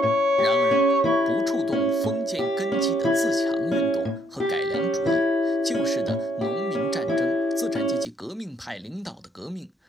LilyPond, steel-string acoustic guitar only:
\new Staff \with { instrumentName = "Steel-string acoustic guitar" } { \time 12/8 \key a \mixolydian \tempo 4. = 59 << { r8 g'8 cis'8 e'4 cis'4 g'8 cis'8 e'4 cis'8 | r8 g'8 cis'8 e'4 cis'4 g'8 cis'8 e'4 cis'8 | } \\ { a,4 r8 e4 r8 a,4 r8 e4 r8 | a,4 r8 e4 r8 a,4 r8 e4 r8 | } >> }